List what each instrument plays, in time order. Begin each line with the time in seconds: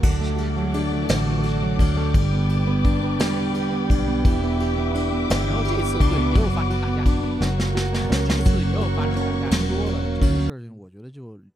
Already playing: steel-string acoustic guitar F#3 A#3
0.03 fingered electric bass D2, steel-string acoustic guitar D3 F#4, string section A4 D5 F#5 D6, kick, crash
0.21 steel-string acoustic guitar A3
0.38 steel-string acoustic guitar F#4, ride
0.56 steel-string acoustic guitar F#3
0.74 steel-string acoustic guitar D4, ride
0.92 steel-string acoustic guitar A3
1.09 fingered electric bass A1, steel-string acoustic guitar D3 F#4, snare, ride
1.27 steel-string acoustic guitar A3
1.43 steel-string acoustic guitar F#4, ride
1.62 steel-string acoustic guitar F#3
1.79 fingered electric bass D2, steel-string acoustic guitar D4, kick, ride
1.97 steel-string acoustic guitar A3
2.14 fingered electric bass G1, steel-string acoustic guitar G3 G4, string section B4 D5 G5, kick, ride
2.33 steel-string acoustic guitar B3
2.49 steel-string acoustic guitar G4, ride
2.67 steel-string acoustic guitar B3
2.85 steel-string acoustic guitar D4, kick, ride
3.03 steel-string acoustic guitar B3
3.19 fingered electric bass E1, steel-string acoustic guitar G3 G4, snare, ride
3.37 steel-string acoustic guitar B3
3.54 steel-string acoustic guitar G4, ride
3.73 steel-string acoustic guitar B3
3.90 fingered electric bass B1, steel-string acoustic guitar D4, kick, ride
4.08 steel-string acoustic guitar B3
4.24 fingered electric bass E1, steel-string acoustic guitar E3 G4, string section B4 E5 D6, kick, ride
4.44 steel-string acoustic guitar B3
4.60 steel-string acoustic guitar G4, ride
4.78 steel-string acoustic guitar B3
4.95 steel-string acoustic guitar D4, ride
5.13 steel-string acoustic guitar B3
5.30 fingered electric bass G1, steel-string acoustic guitar E3 G4, snare, ride
5.48 steel-string acoustic guitar B3
5.65 steel-string acoustic guitar G4, ride
5.83 steel-string acoustic guitar B3
6.00 fingered electric bass C#2, steel-string acoustic guitar D4, kick, ride
6.18 steel-string acoustic guitar B3
6.35 fingered electric bass F#1, steel-string acoustic guitar F#3 F#4, string section D5 F#5, kick, ride
6.53 steel-string acoustic guitar B3
6.70 steel-string acoustic guitar F#4, ride
6.87 steel-string acoustic guitar B3
7.06 steel-string acoustic guitar D4, kick, ride
7.23 steel-string acoustic guitar B3
7.40 fingered electric bass F#1, steel-string acoustic guitar F#3 F#4, string section A#4 C#5 C#6, snare
7.58 steel-string acoustic guitar A#3, snare
7.75 steel-string acoustic guitar F#4, snare
7.93 steel-string acoustic guitar A#3, snare
8.10 fingered electric bass C#2, steel-string acoustic guitar C#4, snare
8.28 steel-string acoustic guitar A#3, snare
8.46 fingered electric bass F#1, steel-string acoustic guitar F#3 F#4, kick, ride
8.63 steel-string acoustic guitar A#3
8.81 steel-string acoustic guitar F#4, ride
8.98 steel-string acoustic guitar A#3
9.16 steel-string acoustic guitar C#4, ride
9.34 steel-string acoustic guitar A#3
9.51 fingered electric bass E1, steel-string acoustic guitar F#3 F#4, snare, ride
9.69 steel-string acoustic guitar A#3
9.86 steel-string acoustic guitar F#4, ride
10.05 steel-string acoustic guitar A#3
10.21 fingered electric bass D2, steel-string acoustic guitar C#4, kick, ride
10.39 steel-string acoustic guitar A#3